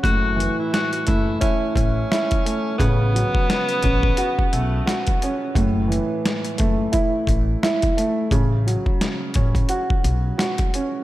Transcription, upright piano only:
X:1
M:4/4
L:1/8
Q:"Swing 16ths" 1/4=87
K:A
V:1 name="Upright piano"
A,, E,2 A, E2 E A, | C, F,2 C F2 F C | A,, E,2 A, E2 E A, | C, F,2 C F2 F C |]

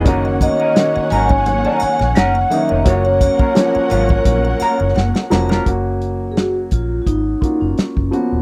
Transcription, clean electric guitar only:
X:1
M:4/4
L:1/16
Q:"Swing 16ths" 1/4=86
K:F#
V:1 name="Clean electric guitar"
[CDA] z2 [CDA] z2 [CDA] z2 [CDA] z2 [CDA] z2 [CDA] | [CEc] z2 [CEA] z2 [CEc] z3 [CEA] z4 [CEA] | z16 |]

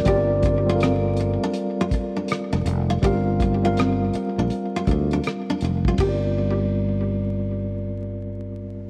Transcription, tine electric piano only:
X:1
M:4/4
L:1/16
Q:"Swing 16ths" 1/4=81
K:Gm
V:1 name="Tine electric piano"
[G,CFBd]2 z [G,CFABf]6 z6 z | [G,CFBf]2 z [G,CFBf]6 z6 z | [G,CFBd]16 |]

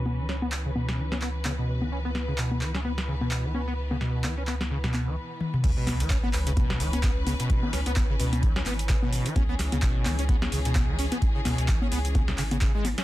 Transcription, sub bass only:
X:1
M:4/4
L:1/16
Q:"Swing 16ths" 1/4=129
K:C#m
V:1 name="Sub bass" clef=bass
C,,16- | C,,16- | C,,12 z4 | C,,2 C,, C,,2 G,,, C,,4 C,,4- C,, z |
z2 C,, C,,2 G,,, C,,4 G,,,4- G,,, z | C,,2 C,, C,,2 G,,, C,,4 C,,4- C,, z | z2 C,, C,,2 G,,, C,,4 G,,,4- G,,, z |]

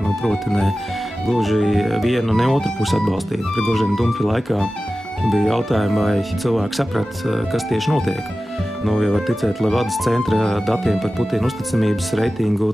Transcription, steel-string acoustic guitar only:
X:1
M:4/4
L:1/8
Q:"Swing" 1/4=211
K:Ador
V:1 name="Steel-string acoustic guitar"
[B,DFB] [DFB] [B,DFB] [DFB] [B,DFB] [DFB] [B,DFB] [DFB] | [D,,A,,D,A,DF] [D,A,DF] [D,A,DF] [D,A,DF] [D,,A,,D,A,DF] [D,A,DF] [D,A,DF] [D,A,DF] | [C,E,G,DG] [G,DG] [E,G,DG] [G,DG] [C,E,G,DG] [G,DG] [E,G,DG] [G,DG] | [B,DFB] [DFB] [B,DFB] [DFB] [B,DFB] [DFB] [B,DFB] [DFB] |
[D,,A,,D,DEF] [D,DEF] [D,DEF] [D,DEF] [D,,A,,D,DEF] [D,DEF] [D,DEF] [D,DEF] | [A,,A,CEA] [CEA] [A,CEA] [CEA] [A,,A,CEA] [CEA] [A,CEA] [CEA] | [A,,A,CEA] [CEA] [A,CEA] [CEA] [A,,A,CEA] [CEA] [A,CEA] [CEA] | [G,B,DG] [B,DG] [G,B,DG] [B,DG] [G,B,DG] [B,DG] [G,B,DG] [B,DG] |
[A,,A,CEA] [CEA] [A,CEA] [CEA] [A,,A,CEA] [CEA] [A,CEA] [CEA] | [D,,A,,F,A,DA] [F,A,DA] [F,A,DA] [F,A,DA] [D,,A,,F,A,DA] [F,A,DA] [F,A,DA] [F,A,DA] | [A,,A,CEA] [CEA] [A,CEA] [CEA] [A,,A,CEA] [CEA] [A,CEA] [CEA] |]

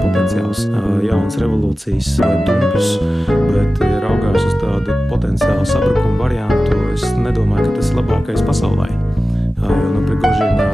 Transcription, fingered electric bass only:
X:1
M:4/4
L:1/16
Q:1/4=112
K:Emix
V:1 name="Fingered electric bass" clef=bass
F,,2 G,,2 ^A,,2 G,,2 F,, z D,,3 z B,,, C,, | E,,2 F,,2 G,,2 E,,2 A,,,2 G,,,2 E,,, z F,,, =G,,, | F,,,2 ^A,,,2 C,,2 A,,,2 F,,, F,,, E,,, F,,, G,,,2 =F,,, z | E,,,2 G,,,2 B,,,2 G,,,2 A,,, z G,,,2 E,,, z F,,, =G,,, |
F,,,2 G,,,2 ^A,,,3 G,,, F,,, z F,,,2 E,,, z F,,, =F,,, |]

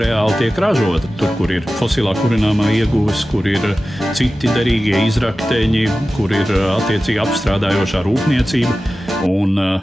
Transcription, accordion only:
X:1
M:2/4
L:1/16
Q:1/4=129
K:Bblyd
V:1 name="Accordion"
z2 [B,DG] z3 [B,DG] z | z2 [A,^CE] z3 [A,CG] z | z2 [A,^CE] z3 [A,CE] z | z2 [A,DF] z3 [A,DF] z |
z2 [B,DG] z3 [B,DG] z | z2 [A,^CE] z3 [A,CE] z | z2 [A,DF] z3 [A,DF] z | z2 [B,DF] z3 [B,DE] z |
z2 [B,DG] z3 [B,DF] z | z2 [B,DF] z3 [B,DF] z |]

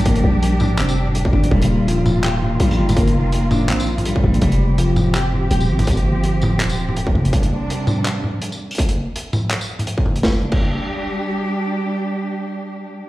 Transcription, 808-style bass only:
X:1
M:4/4
L:1/8
Q:"Swing 16ths" 1/4=165
K:Gm
V:1 name="808-style bass" clef=bass
B,,, B,,,3 F,,,3 G,,, | E,,,6 B,,, G,,,- | G,,, F,,,3 B,,,3 B,,, | F,,,6 E,,, _A,,,- |
_A,,, G,,,3 E,,,3 F,,, | z8 | z8 | z8 |
z8 |]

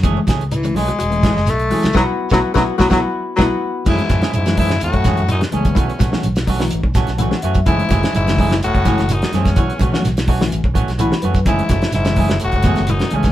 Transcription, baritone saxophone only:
X:1
M:4/4
L:1/16
Q:1/4=126
K:F#dor
V:1 name="Baritone saxophone" clef=bass
z4 E,2 G,6 A,4 | F, z2 F, z F, z F, F, z3 F, z3 | z16 | z16 |
z16 | z16 | z16 |]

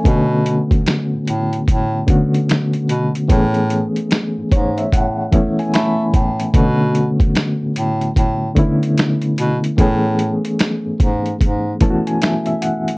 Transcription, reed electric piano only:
X:1
M:4/4
L:1/16
Q:"Swing 16ths" 1/4=74
K:Bdor
V:1 name="Reed electric piano"
z16 | z6 c e f2 e g b4 | z16 | z8 z2 a g e e f2 |]
V:2 name="Reed electric piano"
[D,A,B,CF]8 z2 [D,A,B,CF]6 | [E,A,B,CG]8 z2 [E,A,B,CE]6 | [C,D,A,B,CF]8 z2 [D,A,B,CE]6 | [E,A,B,CG]8 z2 [E,A,B,CEF]6 |]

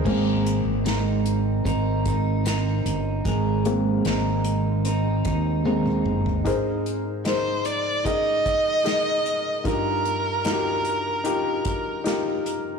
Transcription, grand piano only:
X:1
M:4/4
L:1/8
Q:1/4=75
K:Ablyd
V:1 name="Grand piano"
z8 | z8 | [EABc]2 [EABc]2 [EABe]2 [EABe]2 | [EFGB]2 [EF^FGB]2 [E=FGB]2 [EFGB]2 |]
V:2 name="Grand piano"
[A,B,C]8 | z [A,B,C]4- [A,B,C] [A,B,C] z | A,,3 z4 z | G,,3 z4 z |]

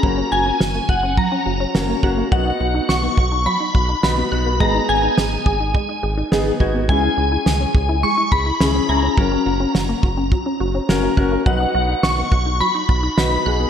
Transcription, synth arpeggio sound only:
X:1
M:4/4
L:1/16
Q:1/4=105
K:F#mix
V:1 name="Synth arpeggio sound"
F, C F C F A, F C F, C F C F A, f' A, | F, D F D F B, F D F, D F D F B, f' B, | G, D G D G B, G D G, D G D G B, g' B, | G, E G E G C G E G, E G E G C g' C |
F, C F C F A, F C F, C F C F A, f' A, | F, D F D F B, F D F, D F D F B, f' B, |]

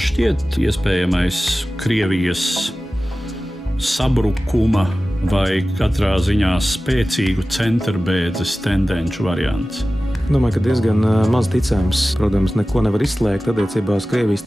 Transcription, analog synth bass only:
X:1
M:4/4
L:1/16
Q:1/4=83
K:C#m
V:1 name="Analog synth bass" clef=bass
C,,4 G,,, z G,,, z8 z | z4 G,,, z G,,,2 C,,2 F,,2 G,,, G,,, F,,2 | C,,4 G,,, z G,,, z8 z | z4 G,,, z G,,,2 C,,2 F,,6 |
C,,4 G,,, z G,,, z8 z |]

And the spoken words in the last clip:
šķiet iespējamais Krievijas sabrukuma vai katrā ziņā spēcīgu centrbēdzes tendenci variants? Domāju, ka diezgan maz ticams. Protams, neko nevar izslēgt attiecībā uz Krievijas